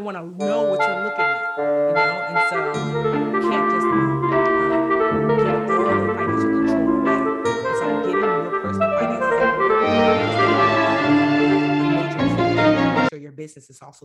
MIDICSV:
0, 0, Header, 1, 13, 480
1, 0, Start_track
1, 0, Key_signature, -1, "minor"
1, 0, Tempo, 392670
1, 490, Time_signature, 3, 2, 24, 8
1, 15998, End_track
2, 0, Start_track
2, 0, Title_t, "Flute"
2, 0, Program_c, 0, 73
2, 967, Note_on_c, 0, 81, 34
2, 1053, Note_off_c, 0, 81, 0
2, 1448, Note_on_c, 0, 81, 36
2, 1533, Note_off_c, 0, 81, 0
2, 2400, Note_on_c, 0, 81, 44
2, 2486, Note_off_c, 0, 81, 0
2, 2876, Note_on_c, 0, 81, 43
2, 2963, Note_off_c, 0, 81, 0
2, 15998, End_track
3, 0, Start_track
3, 0, Title_t, "Violin section"
3, 0, Program_c, 1, 48
3, 3832, Note_on_c, 1, 81, 47
3, 4193, Note_off_c, 1, 81, 0
3, 4313, Note_on_c, 1, 81, 44
3, 4673, Note_off_c, 1, 81, 0
3, 5280, Note_on_c, 1, 82, 57
3, 5633, Note_off_c, 1, 82, 0
3, 5765, Note_on_c, 1, 82, 59
3, 6112, Note_off_c, 1, 82, 0
3, 6705, Note_on_c, 1, 81, 56
3, 7060, Note_off_c, 1, 81, 0
3, 7187, Note_on_c, 1, 82, 46
3, 7543, Note_off_c, 1, 82, 0
3, 8146, Note_on_c, 1, 81, 41
3, 8505, Note_off_c, 1, 81, 0
3, 8630, Note_on_c, 1, 81, 38
3, 8989, Note_off_c, 1, 81, 0
3, 9595, Note_on_c, 1, 81, 44
3, 9950, Note_off_c, 1, 81, 0
3, 10073, Note_on_c, 1, 81, 44
3, 10428, Note_off_c, 1, 81, 0
3, 11028, Note_on_c, 1, 79, 51
3, 11382, Note_off_c, 1, 79, 0
3, 11502, Note_on_c, 1, 79, 54
3, 11859, Note_off_c, 1, 79, 0
3, 11979, Note_on_c, 1, 79, 57
3, 12424, Note_off_c, 1, 79, 0
3, 12453, Note_on_c, 1, 77, 62
3, 12936, Note_off_c, 1, 77, 0
3, 12940, Note_on_c, 1, 81, 53
3, 13414, Note_off_c, 1, 81, 0
3, 13428, Note_on_c, 1, 81, 42
3, 14621, Note_off_c, 1, 81, 0
3, 14893, Note_on_c, 1, 73, 58
3, 14988, Note_off_c, 1, 73, 0
3, 15132, Note_on_c, 1, 77, 57
3, 15364, Note_off_c, 1, 77, 0
3, 15364, Note_on_c, 1, 75, 65
3, 15600, Note_off_c, 1, 75, 0
3, 15608, Note_on_c, 1, 73, 58
3, 15703, Note_off_c, 1, 73, 0
3, 15856, Note_on_c, 1, 72, 53
3, 15998, Note_off_c, 1, 72, 0
3, 15998, End_track
4, 0, Start_track
4, 0, Title_t, "Oboe"
4, 0, Program_c, 2, 68
4, 978, Note_on_c, 2, 77, 35
4, 1148, Note_off_c, 2, 77, 0
4, 1448, Note_on_c, 2, 77, 37
4, 1618, Note_off_c, 2, 77, 0
4, 2389, Note_on_c, 2, 77, 44
4, 2563, Note_off_c, 2, 77, 0
4, 2870, Note_on_c, 2, 77, 42
4, 3045, Note_off_c, 2, 77, 0
4, 15998, End_track
5, 0, Start_track
5, 0, Title_t, "Violin section"
5, 0, Program_c, 3, 48
5, 3830, Note_on_c, 3, 77, 47
5, 4191, Note_off_c, 3, 77, 0
5, 4316, Note_on_c, 3, 77, 48
5, 4674, Note_off_c, 3, 77, 0
5, 5284, Note_on_c, 3, 76, 57
5, 5635, Note_off_c, 3, 76, 0
5, 5755, Note_on_c, 3, 76, 58
5, 6107, Note_off_c, 3, 76, 0
5, 6699, Note_on_c, 3, 74, 56
5, 7057, Note_off_c, 3, 74, 0
5, 7176, Note_on_c, 3, 74, 48
5, 7537, Note_off_c, 3, 74, 0
5, 8143, Note_on_c, 3, 73, 42
5, 8504, Note_off_c, 3, 73, 0
5, 8624, Note_on_c, 3, 73, 41
5, 8986, Note_off_c, 3, 73, 0
5, 9591, Note_on_c, 3, 77, 43
5, 9948, Note_off_c, 3, 77, 0
5, 10061, Note_on_c, 3, 77, 44
5, 10421, Note_off_c, 3, 77, 0
5, 11021, Note_on_c, 3, 77, 51
5, 11378, Note_off_c, 3, 77, 0
5, 11503, Note_on_c, 3, 77, 57
5, 11859, Note_off_c, 3, 77, 0
5, 11986, Note_on_c, 3, 75, 56
5, 12427, Note_off_c, 3, 75, 0
5, 12457, Note_on_c, 3, 77, 57
5, 12928, Note_off_c, 3, 77, 0
5, 12936, Note_on_c, 3, 76, 55
5, 13418, Note_on_c, 3, 77, 46
5, 13422, Note_off_c, 3, 76, 0
5, 14640, Note_off_c, 3, 77, 0
5, 15364, Note_on_c, 3, 77, 45
5, 15364, Note_on_c, 3, 82, 41
5, 15462, Note_off_c, 3, 77, 0
5, 15462, Note_off_c, 3, 82, 0
5, 15841, Note_on_c, 3, 77, 41
5, 15841, Note_on_c, 3, 82, 41
5, 15938, Note_off_c, 3, 77, 0
5, 15939, Note_off_c, 3, 82, 0
5, 15998, End_track
6, 0, Start_track
6, 0, Title_t, "Clarinet"
6, 0, Program_c, 4, 71
6, 970, Note_on_c, 4, 69, 34
6, 1142, Note_off_c, 4, 69, 0
6, 1451, Note_on_c, 4, 69, 38
6, 1620, Note_off_c, 4, 69, 0
6, 2395, Note_on_c, 4, 69, 44
6, 2568, Note_off_c, 4, 69, 0
6, 2876, Note_on_c, 4, 69, 41
6, 2985, Note_off_c, 4, 69, 0
6, 3107, Note_on_c, 4, 67, 62
6, 3163, Note_off_c, 4, 67, 0
6, 3232, Note_on_c, 4, 69, 45
6, 3396, Note_off_c, 4, 69, 0
6, 3588, Note_on_c, 4, 70, 58
6, 3704, Note_off_c, 4, 70, 0
6, 3712, Note_on_c, 4, 69, 55
6, 3876, Note_off_c, 4, 69, 0
6, 4072, Note_on_c, 4, 67, 57
6, 4128, Note_off_c, 4, 67, 0
6, 4193, Note_on_c, 4, 65, 54
6, 4294, Note_off_c, 4, 65, 0
6, 4301, Note_on_c, 4, 67, 62
6, 4663, Note_off_c, 4, 67, 0
6, 4673, Note_on_c, 4, 65, 54
6, 4780, Note_off_c, 4, 65, 0
6, 4787, Note_on_c, 4, 64, 62
6, 4951, Note_off_c, 4, 64, 0
6, 5157, Note_on_c, 4, 65, 60
6, 5211, Note_off_c, 4, 65, 0
6, 5272, Note_on_c, 4, 67, 68
6, 5741, Note_off_c, 4, 67, 0
6, 5986, Note_on_c, 4, 67, 73
6, 6040, Note_off_c, 4, 67, 0
6, 6107, Note_on_c, 4, 69, 72
6, 6268, Note_off_c, 4, 69, 0
6, 6465, Note_on_c, 4, 70, 73
6, 6518, Note_off_c, 4, 70, 0
6, 6575, Note_on_c, 4, 69, 64
6, 6738, Note_off_c, 4, 69, 0
6, 6947, Note_on_c, 4, 67, 61
6, 7062, Note_off_c, 4, 67, 0
6, 7069, Note_on_c, 4, 65, 58
6, 7121, Note_off_c, 4, 65, 0
6, 7186, Note_on_c, 4, 67, 64
6, 7293, Note_off_c, 4, 67, 0
6, 7427, Note_on_c, 4, 69, 57
6, 7480, Note_off_c, 4, 69, 0
6, 7560, Note_on_c, 4, 67, 50
6, 7611, Note_off_c, 4, 67, 0
6, 7669, Note_on_c, 4, 64, 56
6, 8392, Note_on_c, 4, 65, 51
6, 8411, Note_off_c, 4, 64, 0
6, 8626, Note_off_c, 4, 65, 0
6, 8633, Note_on_c, 4, 67, 53
6, 8741, Note_off_c, 4, 67, 0
6, 8861, Note_on_c, 4, 69, 53
6, 8972, Note_off_c, 4, 69, 0
6, 9102, Note_on_c, 4, 70, 62
6, 9212, Note_off_c, 4, 70, 0
6, 9338, Note_on_c, 4, 72, 54
6, 9451, Note_on_c, 4, 70, 49
6, 9469, Note_off_c, 4, 72, 0
6, 9808, Note_off_c, 4, 70, 0
6, 9815, Note_on_c, 4, 69, 51
6, 9928, Note_off_c, 4, 69, 0
6, 9935, Note_on_c, 4, 67, 50
6, 9993, Note_off_c, 4, 67, 0
6, 10050, Note_on_c, 4, 69, 57
6, 10216, Note_off_c, 4, 69, 0
6, 10420, Note_on_c, 4, 67, 48
6, 10476, Note_off_c, 4, 67, 0
6, 10765, Note_on_c, 4, 76, 65
6, 10824, Note_off_c, 4, 76, 0
6, 10898, Note_on_c, 4, 74, 52
6, 11061, Note_off_c, 4, 74, 0
6, 11252, Note_on_c, 4, 72, 67
6, 11371, Note_off_c, 4, 72, 0
6, 11378, Note_on_c, 4, 70, 64
6, 11433, Note_off_c, 4, 70, 0
6, 11494, Note_on_c, 4, 72, 75
6, 11604, Note_off_c, 4, 72, 0
6, 11728, Note_on_c, 4, 67, 74
6, 11844, Note_off_c, 4, 67, 0
6, 11852, Note_on_c, 4, 69, 75
6, 12015, Note_off_c, 4, 69, 0
6, 12193, Note_on_c, 4, 70, 77
6, 12309, Note_off_c, 4, 70, 0
6, 12316, Note_on_c, 4, 69, 76
6, 12483, Note_off_c, 4, 69, 0
6, 12691, Note_on_c, 4, 67, 71
6, 12747, Note_off_c, 4, 67, 0
6, 12806, Note_on_c, 4, 65, 66
6, 12863, Note_off_c, 4, 65, 0
6, 12927, Note_on_c, 4, 67, 74
6, 13039, Note_off_c, 4, 67, 0
6, 13151, Note_on_c, 4, 64, 61
6, 13267, Note_off_c, 4, 64, 0
6, 13415, Note_on_c, 4, 62, 55
6, 14614, Note_off_c, 4, 62, 0
6, 15998, End_track
7, 0, Start_track
7, 0, Title_t, "Viola section"
7, 0, Program_c, 5, 48
7, 3839, Note_on_c, 5, 62, 45
7, 4197, Note_off_c, 5, 62, 0
7, 4312, Note_on_c, 5, 62, 46
7, 4672, Note_off_c, 5, 62, 0
7, 5280, Note_on_c, 5, 64, 57
7, 5633, Note_off_c, 5, 64, 0
7, 5757, Note_on_c, 5, 64, 58
7, 6108, Note_off_c, 5, 64, 0
7, 6703, Note_on_c, 5, 65, 57
7, 7060, Note_off_c, 5, 65, 0
7, 7185, Note_on_c, 5, 65, 48
7, 7541, Note_off_c, 5, 65, 0
7, 8151, Note_on_c, 5, 64, 42
7, 8508, Note_off_c, 5, 64, 0
7, 8640, Note_on_c, 5, 64, 40
7, 8994, Note_off_c, 5, 64, 0
7, 9595, Note_on_c, 5, 62, 43
7, 9949, Note_off_c, 5, 62, 0
7, 10070, Note_on_c, 5, 62, 44
7, 10426, Note_off_c, 5, 62, 0
7, 11032, Note_on_c, 5, 58, 53
7, 11384, Note_off_c, 5, 58, 0
7, 11508, Note_on_c, 5, 58, 55
7, 11862, Note_off_c, 5, 58, 0
7, 11980, Note_on_c, 5, 58, 53
7, 12424, Note_off_c, 5, 58, 0
7, 12458, Note_on_c, 5, 62, 59
7, 12929, Note_off_c, 5, 62, 0
7, 12937, Note_on_c, 5, 61, 53
7, 13422, Note_off_c, 5, 61, 0
7, 13423, Note_on_c, 5, 62, 40
7, 13854, Note_off_c, 5, 62, 0
7, 13908, Note_on_c, 5, 69, 52
7, 13958, Note_off_c, 5, 69, 0
7, 14040, Note_on_c, 5, 67, 42
7, 14138, Note_off_c, 5, 67, 0
7, 14404, Note_on_c, 5, 65, 41
7, 14521, Note_off_c, 5, 65, 0
7, 14535, Note_on_c, 5, 64, 34
7, 14581, Note_off_c, 5, 64, 0
7, 14651, Note_on_c, 5, 65, 35
7, 14746, Note_off_c, 5, 65, 0
7, 15369, Note_on_c, 5, 70, 42
7, 15370, Note_on_c, 5, 77, 43
7, 15467, Note_off_c, 5, 70, 0
7, 15468, Note_off_c, 5, 77, 0
7, 15851, Note_on_c, 5, 70, 41
7, 15856, Note_on_c, 5, 77, 44
7, 15949, Note_off_c, 5, 70, 0
7, 15953, Note_off_c, 5, 77, 0
7, 15998, End_track
8, 0, Start_track
8, 0, Title_t, "French horn section"
8, 0, Program_c, 6, 60
8, 3347, Note_on_c, 6, 65, 40
8, 3350, Note_on_c, 6, 57, 42
8, 4744, Note_off_c, 6, 65, 0
8, 4745, Note_off_c, 6, 57, 0
8, 4785, Note_on_c, 6, 58, 49
8, 4796, Note_on_c, 6, 64, 50
8, 6220, Note_off_c, 6, 58, 0
8, 6226, Note_off_c, 6, 64, 0
8, 6232, Note_on_c, 6, 65, 54
8, 6242, Note_on_c, 6, 57, 54
8, 7171, Note_off_c, 6, 57, 0
8, 7203, Note_on_c, 6, 58, 45
8, 7666, Note_off_c, 6, 65, 0
8, 7674, Note_off_c, 6, 58, 0
8, 7682, Note_on_c, 6, 57, 40
8, 7682, Note_on_c, 6, 61, 41
8, 8856, Note_off_c, 6, 61, 0
8, 8880, Note_off_c, 6, 57, 0
8, 9589, Note_on_c, 6, 57, 36
8, 9590, Note_on_c, 6, 62, 37
8, 9762, Note_off_c, 6, 57, 0
8, 9763, Note_off_c, 6, 62, 0
8, 10071, Note_on_c, 6, 62, 34
8, 10072, Note_on_c, 6, 57, 36
8, 10243, Note_off_c, 6, 62, 0
8, 10244, Note_off_c, 6, 57, 0
8, 11010, Note_on_c, 6, 65, 41
8, 11017, Note_on_c, 6, 58, 42
8, 11185, Note_off_c, 6, 65, 0
8, 11191, Note_off_c, 6, 58, 0
8, 11518, Note_on_c, 6, 58, 45
8, 11519, Note_on_c, 6, 65, 45
8, 11687, Note_off_c, 6, 58, 0
8, 11688, Note_off_c, 6, 65, 0
8, 11993, Note_on_c, 6, 63, 50
8, 11997, Note_on_c, 6, 58, 53
8, 12162, Note_off_c, 6, 63, 0
8, 12165, Note_off_c, 6, 58, 0
8, 12467, Note_on_c, 6, 65, 51
8, 12472, Note_on_c, 6, 62, 51
8, 12638, Note_off_c, 6, 65, 0
8, 12642, Note_off_c, 6, 62, 0
8, 12938, Note_on_c, 6, 64, 47
8, 12944, Note_on_c, 6, 61, 49
8, 13113, Note_off_c, 6, 64, 0
8, 13117, Note_off_c, 6, 61, 0
8, 13923, Note_on_c, 6, 62, 34
8, 13925, Note_on_c, 6, 65, 33
8, 14096, Note_off_c, 6, 62, 0
8, 14098, Note_off_c, 6, 65, 0
8, 14389, Note_on_c, 6, 65, 30
8, 14395, Note_on_c, 6, 62, 32
8, 14567, Note_off_c, 6, 65, 0
8, 14572, Note_off_c, 6, 62, 0
8, 14886, Note_on_c, 6, 53, 60
8, 15109, Note_off_c, 6, 53, 0
8, 15127, Note_on_c, 6, 56, 57
8, 15367, Note_off_c, 6, 56, 0
8, 15373, Note_on_c, 6, 54, 56
8, 15605, Note_off_c, 6, 54, 0
8, 15616, Note_on_c, 6, 53, 55
8, 15721, Note_off_c, 6, 53, 0
8, 15857, Note_on_c, 6, 51, 52
8, 15998, Note_off_c, 6, 51, 0
8, 15998, End_track
9, 0, Start_track
9, 0, Title_t, "Bassoon"
9, 0, Program_c, 7, 70
9, 485, Note_on_c, 7, 50, 43
9, 888, Note_off_c, 7, 50, 0
9, 1924, Note_on_c, 7, 50, 55
9, 2318, Note_off_c, 7, 50, 0
9, 15998, End_track
10, 0, Start_track
10, 0, Title_t, "Cello section"
10, 0, Program_c, 8, 48
10, 3356, Note_on_c, 8, 38, 48
10, 3737, Note_off_c, 8, 38, 0
10, 4797, Note_on_c, 8, 37, 58
10, 5175, Note_off_c, 8, 37, 0
10, 6223, Note_on_c, 8, 38, 66
10, 6601, Note_off_c, 8, 38, 0
10, 7178, Note_on_c, 8, 43, 57
10, 7560, Note_off_c, 8, 43, 0
10, 7658, Note_on_c, 8, 45, 49
10, 8043, Note_off_c, 8, 45, 0
10, 9108, Note_on_c, 8, 46, 47
10, 9490, Note_off_c, 8, 46, 0
10, 10542, Note_on_c, 8, 43, 54
10, 10923, Note_off_c, 8, 43, 0
10, 11975, Note_on_c, 8, 43, 57
10, 12422, Note_off_c, 8, 43, 0
10, 12451, Note_on_c, 8, 45, 63
10, 13416, Note_on_c, 8, 50, 48
10, 13420, Note_off_c, 8, 45, 0
10, 14639, Note_off_c, 8, 50, 0
10, 14884, Note_on_c, 8, 61, 63
10, 14980, Note_off_c, 8, 61, 0
10, 15129, Note_on_c, 8, 65, 63
10, 15224, Note_off_c, 8, 65, 0
10, 15368, Note_on_c, 8, 63, 69
10, 15602, Note_off_c, 8, 63, 0
10, 15606, Note_on_c, 8, 61, 67
10, 15840, Note_off_c, 8, 61, 0
10, 15847, Note_on_c, 8, 60, 66
10, 15998, Note_off_c, 8, 60, 0
10, 15998, End_track
11, 0, Start_track
11, 0, Title_t, "Double bass section"
11, 0, Program_c, 10, 48
11, 14891, Note_on_c, 10, 34, 51
11, 15289, Note_off_c, 10, 34, 0
11, 15998, End_track
12, 0, Start_track
12, 0, Title_t, "Tuba"
12, 0, Program_c, 11, 58
12, 14887, Note_on_c, 11, 34, 54
12, 15287, Note_off_c, 11, 34, 0
12, 15998, End_track
13, 0, Start_track
13, 0, Title_t, "Drums"
13, 494, Note_on_c, 9, 81, 28
13, 616, Note_off_c, 9, 81, 0
13, 3351, Note_on_c, 9, 81, 33
13, 3474, Note_off_c, 9, 81, 0
13, 9113, Note_on_c, 9, 81, 34
13, 9235, Note_off_c, 9, 81, 0
13, 15998, End_track
0, 0, End_of_file